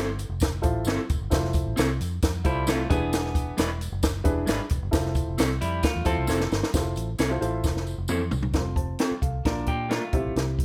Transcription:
Already playing: fingered electric bass G1
0.19 closed hi-hat, tambourine
0.29 fingered electric bass F1
0.40 kick, snare, closed hi-hat, tambourine
0.62 fingered electric bass A1, upright piano E4 F4 A4 C5, kick, closed hi-hat, tambourine
0.85 fingered electric bass G1, clean electric guitar C4 E4 A4 C5, snare, closed hi-hat, tambourine
1.10 fingered electric bass F1, kick, closed hi-hat, tambourine
1.21 fingered electric bass G1
1.30 fingered electric bass F1, upright piano E4 F4 A4 C5, kick, snare, closed hi-hat, tambourine
1.45 snare
1.53 kick, closed hi-hat, tambourine
1.66 fingered electric bass A1
1.76 fingered electric bass C2, clean electric guitar C4 E4 A4 C5, snare, closed hi-hat, tambourine
2.01 fingered electric bass F2, closed hi-hat, tambourine
2.22 fingered electric bass F2, kick, snare, closed hi-hat, tambourine
2.44 fingered electric bass C2, clean electric guitar G3 E4, upright piano E4 F4 A4 C5, kick, closed hi-hat, tambourine
2.67 clean electric guitar A3 C4 E4 F4 A4 C5, snare, closed hi-hat, tambourine
2.89 fingered electric bass E1, upright piano E3 D4 E4 G#4 B4, clean electric guitar B3 G#4, kick, closed hi-hat, tambourine
3.13 snare, closed hi-hat, tambourine
3.26 snare
3.35 kick, closed hi-hat, tambourine
3.57 fingered electric bass E1, clean electric guitar G#3 D4 E4 B4, snare, closed hi-hat, tambourine
3.81 closed hi-hat, tambourine
3.92 fingered electric bass F#1
4.03 kick, snare, closed hi-hat, tambourine
4.24 fingered electric bass E1, upright piano D4 E4 G#4 B4, kick, closed hi-hat, tambourine
4.46 fingered electric bass G#1, clean electric guitar G#3 D4 E4 B4, snare, closed hi-hat, tambourine
4.69 fingered electric bass E1, kick, closed hi-hat, tambourine
4.82 fingered electric bass F#1
4.91 fingered electric bass F1, upright piano E4 F4 A4 C5, kick, snare, closed hi-hat, tambourine
5.06 snare
5.15 kick, closed hi-hat, tambourine
5.28 fingered electric bass F1
5.38 fingered electric bass C2, clean electric guitar C4 E4 A4 C5, snare, closed hi-hat, tambourine
5.61 fingered electric bass F2, clean electric guitar G3 E4, closed hi-hat, tambourine
5.83 clean electric guitar A3 F4, kick, snare, closed hi-hat, tambourine
5.96 fingered electric bass E2
6.04 fingered electric bass E2, clean electric guitar C4 A4, upright piano E4 F4 A4 C5, kick, closed hi-hat, tambourine
6.18 fingered electric bass C2
6.27 fingered electric bass F1, clean electric guitar C4 E4 A4 C5, snare, tambourine
6.40 snare
6.52 fingered electric bass G1, snare, tambourine
6.63 snare
6.74 fingered electric bass F1, upright piano E4 F4 G#4 C5, kick, snare, closed hi-hat, tambourine
6.80 upright piano A4
6.96 fingered electric bass A1, closed hi-hat, tambourine
7.18 fingered electric bass C2, clean electric guitar C4 E4 A4 C5, snare, closed hi-hat, tambourine
7.30 upright piano E4 F4 A4 C5
7.41 fingered electric bass A1, upright piano E4 F4 A4 C5, closed hi-hat, tambourine
7.64 fingered electric bass F1, kick, snare, tambourine
7.77 snare
7.87 tambourine
7.98 fingered electric bass F1
8.08 fingered electric bass F2, clean electric guitar C4 E4 A4 C5, mid tom, tambourine
8.31 fingered electric bass C2, floor tom, tambourine
8.43 floor tom
8.53 fingered electric bass F1, upright piano C4 F4 A4 A#4, kick, snare, closed hi-hat
8.59 upright piano C5
8.76 upright piano C5 A5, kick, closed hi-hat
8.99 clean electric guitar C4 F4 A4 C5, upright piano G5, snare, closed hi-hat
9.11 muted fingered electric bass stroke
9.22 fingered electric bass C2, upright piano A4 F5, kick, closed hi-hat
9.45 fingered electric bass A#1, upright piano A#2 D4 F4 A#4 D5, clean electric guitar D4 A#4, kick, snare, closed hi-hat
9.66 fingered electric bass A#2, clean electric guitar A#3 G4, kick, closed hi-hat
9.89 clean electric guitar A3 A#3 D4 F4 A#4, snare, closed hi-hat
10.13 fingered electric bass C2, upright piano C3 E4 G4 C5 E5, kick, closed hi-hat
10.25 fingered electric bass A#1
10.36 fingered electric bass C2, snare, closed hi-hat
10.59 kick, closed hi-hat

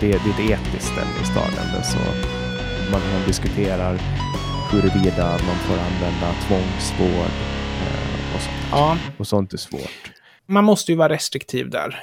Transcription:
Already playing: distorted electric guitar C#2 G#2
0.12 picked electric bass B1, distorted electric guitar B2 F#3 B3, kick, china
0.48 picked electric bass B1, distorted electric guitar B2 F#3, kick
0.65 distorted electric guitar B2 F#3, kick
0.82 picked electric bass B1, distorted electric guitar B2 F#3, china
0.86 lead electric guitar G#4
1.18 picked electric bass B1, distorted electric guitar B2 F#3
1.23 lead electric guitar B4
1.36 distorted electric guitar B2 F#3, lead electric guitar C#5
1.52 picked electric bass B1, distorted electric guitar B2 F#3, snare, china
1.57 lead electric guitar F#5
1.88 picked electric bass B1, distorted electric guitar B2 F#3, lead electric guitar B4
2.06 distorted electric guitar B2 F#3
2.23 picked electric bass B1, distorted electric guitar B2 F#3, kick, china
2.59 picked electric bass F#1, distorted electric guitar B2 F#3
2.76 distorted electric guitar B2 F#3
2.93 picked electric bass F#1, distorted electric guitar F#2 C#3 F#3, kick, china
3.28 picked electric bass F#1, distorted electric guitar F#2 C#3, kick
3.46 distorted electric guitar F#2 C#3, kick
3.64 picked electric bass F#1, distorted electric guitar F#2 C#3, china
3.98 picked electric bass F#1, distorted electric guitar F#2 C#3
4.16 distorted electric guitar F#2 C#3
4.20 lead electric guitar B5
4.34 picked electric bass F#1, distorted electric guitar F#2 C#3, lead electric guitar C#6, snare, china
4.54 lead electric guitar B5
4.69 picked electric bass F#1, distorted electric guitar F#2 C#3, lead electric guitar E5
4.86 distorted electric guitar F#2 C#3, lead electric guitar F#5
5.04 picked electric bass F#1, distorted electric guitar F#2 C#3, lead electric guitar E5, kick, snare
5.21 lead electric guitar B4, kick
5.39 picked electric bass C#1, distorted electric guitar C#2 G#2 C#3, lead electric guitar E4, kick, crash

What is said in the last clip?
det, det är ett etiskt ställningstagande, så man, man diskuterar huruvida man får använda tvångsvård och sånt. Ja. Och sånt är svårt. man måste ju vara restriktiv där.